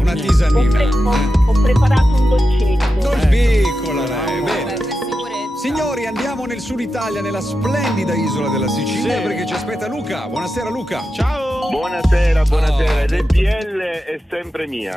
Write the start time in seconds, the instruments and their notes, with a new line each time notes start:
Already playing: ambient pad G#3 D#4 F#4 B4, synth bell B5
0.08 closed hi-hat
0.19 closed hi-hat
0.29 808-style bass G#1, synth bell D#6, kick, closed hi-hat
0.50 closed hi-hat
0.71 closed hi-hat
0.82 808-style bass F#1
0.92 synth bell C#6, closed hi-hat
1.13 synth bell B5, clap, closed hi-hat
1.34 808-style bass G#1, kick, closed hi-hat
1.55 synth bell C#6, closed hi-hat
1.66 cross-stick
1.76 808-style bass G#2, synth bell B5, kick, closed hi-hat
1.87 closed hi-hat
1.97 808-style bass G#1, ambient pad C#4 F4, synth bell A#5, kick, closed hi-hat
2.18 closed hi-hat
2.38 synth bell G#5, closed hi-hat
2.60 closed hi-hat
2.81 clap, closed hi-hat
3.02 closed hi-hat
3.13 cross-stick
3.23 808-style bass G#1, kick, closed hi-hat
3.44 closed hi-hat
3.54 closed hi-hat
3.65 synth bell B5, closed hi-hat
3.86 closed hi-hat
4.07 closed hi-hat
4.28 synth bell A#5, closed hi-hat
4.48 clap, closed hi-hat
4.70 closed hi-hat
4.77 cross-stick, closed hi-hat
4.84 closed hi-hat
4.91 synth bell G#5, closed hi-hat
5.02 cross-stick
5.12 synth bell B5, cross-stick, closed hi-hat
5.32 ambient pad G#2 G#3 A#3 D#4 C#5, synth bell B5
5.75 synth bell A#5
6.17 clap
7.01 synth bell C#6
7.64 synth bell B5
7.84 synth bell A#5, clap
8.26 synth bell B5
8.48 synth bell A#5
8.68 ambient pad C#5, synth bell G#5
9.10 synth bell F#5
9.53 clap
10.36 synth bell A#5
10.99 synth bell G#5
11.20 kick, snare
11.62 synth bell F#5
11.83 synth bell A#5
12.04 808-style bass G#1, ambient pad G#3 F#4 A#4 C#5 D#5, kick, closed hi-hat, crash
12.25 closed hi-hat
12.46 closed hi-hat
12.67 closed hi-hat
12.88 clap, closed hi-hat
13.09 closed hi-hat
13.20 cross-stick
13.30 808-style bass G#1, kick, closed hi-hat
13.51 closed hi-hat
13.61 closed hi-hat